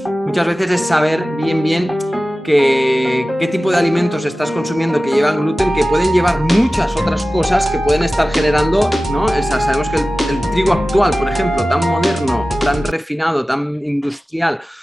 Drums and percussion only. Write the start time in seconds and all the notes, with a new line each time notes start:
5.59 closed hi-hat
5.81 closed hi-hat
6.04 closed hi-hat
6.28 closed hi-hat
6.51 snare, closed hi-hat
6.74 closed hi-hat
6.97 closed hi-hat
7.20 closed hi-hat
7.43 closed hi-hat
7.66 closed hi-hat
7.89 closed hi-hat
8.01 cross-stick
8.13 closed hi-hat
8.35 snare, closed hi-hat
8.58 closed hi-hat
8.82 closed hi-hat
8.93 cross-stick, snare
9.04 closed hi-hat
9.28 closed hi-hat
9.51 closed hi-hat
9.74 closed hi-hat
9.97 closed hi-hat
10.20 snare, closed hi-hat
10.43 closed hi-hat
10.66 closed hi-hat
10.89 closed hi-hat
11.12 closed hi-hat
11.35 closed hi-hat
11.58 closed hi-hat
11.82 closed hi-hat
12.05 snare, closed hi-hat
12.16 closed hi-hat
12.28 closed hi-hat
12.51 closed hi-hat
12.62 cross-stick, snare
12.74 closed hi-hat
12.85 closed hi-hat